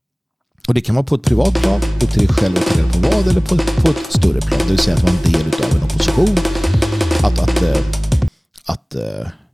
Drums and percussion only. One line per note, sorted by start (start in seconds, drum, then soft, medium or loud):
1.27 kick loud
1.27 closed hi-hat medium
1.45 closed hi-hat medium
1.55 snare medium
1.64 snare loud
1.64 closed hi-hat medium
1.82 snare soft
1.82 closed hi-hat medium
2.01 closed hi-hat medium
2.11 closed hi-hat soft
2.19 kick loud
2.19 closed hi-hat medium
2.29 kick medium
2.38 snare loud
2.38 closed hi-hat medium
2.56 snare medium
2.56 closed hi-hat medium
2.61 snare medium
2.61 closed hi-hat medium
2.66 snare medium
2.66 closed hi-hat medium
2.70 snare medium
2.70 closed hi-hat medium
2.75 kick loud
2.75 closed hi-hat medium
2.93 closed hi-hat medium
3.03 snare soft
3.12 snare loud
3.12 open hi-hat medium
3.30 kick medium
3.30 closed hi-hat medium
3.49 closed hi-hat medium
3.59 snare medium
3.67 snare medium
3.67 closed hi-hat medium
3.77 kick loud
3.86 snare loud
3.86 closed hi-hat medium
3.96 snare soft
4.05 closed hi-hat medium
4.14 kick medium
4.23 kick loud
4.23 closed hi-hat medium
4.41 closed hi-hat medium
4.52 snare medium
4.60 snare loud
4.60 closed hi-hat medium
4.79 snare loud
4.79 open hi-hat medium
4.97 kick medium
4.97 closed hi-hat medium
5.07 snare loud
5.07 open hi-hat medium
5.26 kick medium
5.26 closed hi-hat medium
5.34 snare loud
5.34 closed hi-hat medium
5.53 snare loud
5.53 closed hi-hat medium
5.63 snare loud
5.63 closed hi-hat medium
5.71 kick loud
5.71 closed hi-hat medium
5.90 closed hi-hat medium
6.00 snare soft
6.08 snare loud
6.08 open hi-hat medium
6.27 closed hi-hat medium
6.37 snare loud
6.37 closed hi-hat medium
6.45 snare loud
6.45 closed hi-hat medium
6.55 snare medium
6.64 snare medium
6.64 closed hi-hat medium
6.74 kick medium
6.82 snare loud
6.82 closed hi-hat medium
6.92 snare soft
7.01 snare loud
7.01 closed hi-hat medium
7.11 snare medium
7.11 closed hi-hat medium
7.15 snare medium
7.15 closed hi-hat medium
7.19 kick loud
7.19 closed hi-hat medium
7.38 closed hi-hat medium
7.48 snare medium
7.56 snare loud
7.56 closed hi-hat medium
7.75 snare soft
7.75 closed hi-hat medium
7.93 closed hi-hat medium
8.04 closed hi-hat soft
8.12 kick loud
8.12 closed hi-hat medium
8.22 kick medium